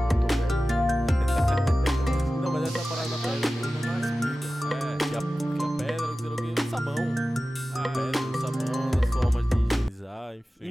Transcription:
Already playing: A#2 A#3 D4 F4 G4 A4 D5 D6
0.10 A#1 A#2, kick, cross-stick, closed hi-hat
0.30 A#2, snare, clap, closed hi-hat
0.49 D3 G4 F6, closed hi-hat
0.69 A#3 F4 A6, closed hi-hat
0.89 A#3 G6, closed hi-hat
1.08 C2 C3 C4 D#4 A#4 F6, kick, closed hi-hat
1.28 F4, open hi-hat
1.38 G2, kick
1.48 C3 D#4 D#6, closed hi-hat
1.57 cross-stick
1.67 C2 C3 D6, kick, closed hi-hat
1.87 C3 C6, snare, clap, closed hi-hat
2.07 D#3 C4 D6, cross-stick, closed hi-hat
2.13 closed hi-hat
2.20 closed hi-hat
2.26 C4
2.46 C4 C6
2.65 A#2, closed hi-hat, downlifter
2.75 cross-stick
2.85 D6, closed hi-hat
3.05 A#2, closed hi-hat
3.24 A#2, cross-stick, closed hi-hat
3.44 A#2, snare, clap, closed hi-hat
3.63 D3 F6, closed hi-hat
3.83 A#3 A6, closed hi-hat
4.03 A#3 G6, closed hi-hat
4.22 D3 F6, closed hi-hat
4.42 open hi-hat
4.61 D3 D6, closed hi-hat
4.71 cross-stick
4.81 D3 D6, closed hi-hat
5.01 D3, snare, clap, closed hi-hat
5.07 closed hi-hat
5.14 closed hi-hat
5.20 F3, closed hi-hat
5.40 D4, closed hi-hat
5.60 D4 C6, closed hi-hat
5.79 A#2, closed hi-hat
5.89 cross-stick
5.99 D6, closed hi-hat
6.18 A#2, closed hi-hat
6.38 A#2, cross-stick, closed hi-hat
6.57 A#2, snare, clap, closed hi-hat
6.77 D3 F6, closed hi-hat
6.97 A#3 A6, closed hi-hat
7.16 A#3 G6, closed hi-hat
7.36 C3 F6, closed hi-hat
7.55 open hi-hat
7.75 C3 D#6, closed hi-hat
7.85 cross-stick
7.95 C3 D6, closed hi-hat
8.14 C3 C6, snare, clap, closed hi-hat
8.34 D#3 D6, cross-stick, closed hi-hat
8.41 closed hi-hat
8.47 closed hi-hat
8.54 C4, closed hi-hat
8.60 closed hi-hat
8.67 closed hi-hat
8.73 C4 C6, closed hi-hat
8.93 A#1 A#2, kick, closed hi-hat
9.03 cross-stick
9.12 A1 D6, closed hi-hat
9.22 A#1, kick
9.32 A#2, closed hi-hat
9.51 A#1 A#2, kick, cross-stick, closed hi-hat
9.71 A#2, snare, clap, closed hi-hat

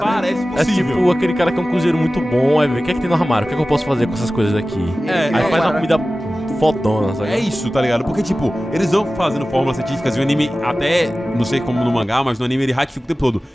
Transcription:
0.04 G2 B3
0.30 B3
0.53 D3
0.77 G4
1.01 D3
1.24 B3
1.48 G4
1.72 D5
1.98 D3
2.22 B3
2.47 D3
2.71 G4
2.96 D3
3.21 B3
3.46 G4
3.71 D5
3.95 F2 A3
4.21 A3
4.47 C3
4.72 G4
4.97 C3
5.23 A3
5.48 G4
5.74 F5
5.99 C3
6.24 A3
6.50 C3
6.75 G4
7.00 C3
7.27 A3
7.53 G4
7.78 F5
8.03 D2 F3
8.29 A3
8.54 A2
8.79 F4
9.04 A2
9.29 A3
9.55 F4
9.80 E5
10.04 A2
10.29 A3
10.53 A2
10.76 F4
11.02 A2
11.26 A3
11.50 F4
11.76 E5

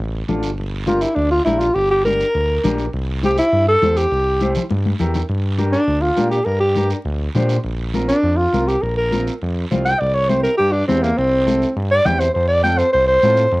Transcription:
0.00 A1, high conga
0.28 A1 D4 F4 A4, high conga, low conga, short guiro
0.43 G1, short guiro
0.58 G1, high conga, long guiro
0.87 D4 F4 G4 A#4, high conga, short guiro
1.01 E4, short guiro
1.15 D2 D4, high conga, long guiro
1.31 F4
1.45 A#1 D4 E4 G4 A#4, high conga, short guiro
1.59 F4, short guiro
1.74 G1 G4, high conga, long guiro
1.91 G4
2.05 D4 G4 A#4, high conga, short guiro
2.20 short guiro
2.35 D2, high conga, long guiro
2.64 A#1 D4 G4 A#4, high conga, low conga, short guiro
2.78 short guiro
2.93 C2, high conga, long guiro
3.23 E4 G4 C5, high conga, short guiro
3.38 E4, short guiro
3.52 G2, high conga, long guiro
3.68 A4
3.82 E2 E4 G4 C5, high conga, short guiro
3.96 G4, short guiro
4.11 C2, high conga, long guiro
4.40 E4 G4 C5, high conga, short guiro
4.55 low conga, short guiro
4.70 G2, high conga, long guiro
4.86 high conga
4.99 E2 E4 G4 A#4, low conga, short guiro
5.14 low conga, short guiro
5.29 G2, high conga, long guiro
5.58 D4 G4 A#4, high conga, short guiro
5.72 D4, short guiro
5.87 D2, high conga, long guiro
6.01 F4
6.16 A#2 D4 G4 A#4, high conga, short guiro
6.31 G4, short guiro
6.45 G2 A#4, high conga, long guiro
6.60 G4
6.75 D4 G4 A#4, high conga, short guiro
6.90 short guiro
7.05 D2, high conga, long guiro
7.35 A#2 D4 G4 C5, high conga, low conga, short guiro
7.49 short guiro
7.64 A#1, high conga, long guiro
7.94 C4 F4 A#4, high conga, short guiro
8.08 D4, short guiro
8.23 F2, high conga, long guiro
8.37 F4
8.53 C2 C4 F4 A#4, high conga, short guiro
8.67 G4, short guiro
8.82 A#1 A#4, high conga, long guiro
8.97 A#4
9.11 C4 F4 A#4, high conga, short guiro
9.27 short guiro
9.41 F2, high conga, long guiro
9.71 C2 C4 F4 C5, high conga, low conga, short guiro
9.85 G5, short guiro
10.00 C2 D5, high conga, long guiro
10.14 C#5
10.29 C4 E4 G4 C5, high conga, short guiro
10.43 A#4, short guiro
10.57 G2 G4, high conga, long guiro
10.72 D4
10.87 E2 C4 E4 G4, high conga, short guiro
11.02 A#3, short guiro
11.17 C2 C4, high conga, long guiro
11.46 C4 E4 A4, high conga, short guiro
11.62 short guiro
11.76 G2, high conga, long guiro
11.91 D5
12.05 E2 C4 E4 G4 G5, high conga, low conga, short guiro
12.20 C5, short guiro
12.34 F2 C5, high conga, long guiro
12.48 D5
12.64 C4 F4 A4 G5, high conga, short guiro
12.78 C5, short guiro
12.93 C2 C5, high conga, long guiro
13.07 C5
13.22 A2 C4 F4 A4, high conga, short guiro
13.37 short guiro
13.52 F2, high conga, long guiro

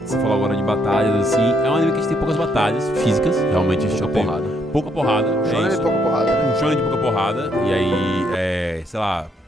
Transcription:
Already playing: B2 F3 G3 A3 B3 F4 A4 B4
0.09 C3 C4 E4 G4 C5
0.50 G3
0.91 B3 E4 E5
1.32 C3 E4 B4 E5
1.74 G3
2.54 D3 D4 F#4 A4 D5
2.96 A3 C4 C5
3.04 D5
3.10 C4 C5
3.36 D3 D4 F#4 D5
3.78 A3
4.19 D3 F#4
5.02 A2 C4 E4 G4 A4 C5
5.45 E3
5.86 G3 E4 E5
6.27 A2 E4 C5 E5
6.70 E3
7.50 B2 F4 D5
7.54 D4 F4 G4
7.92 F3 B3 B4

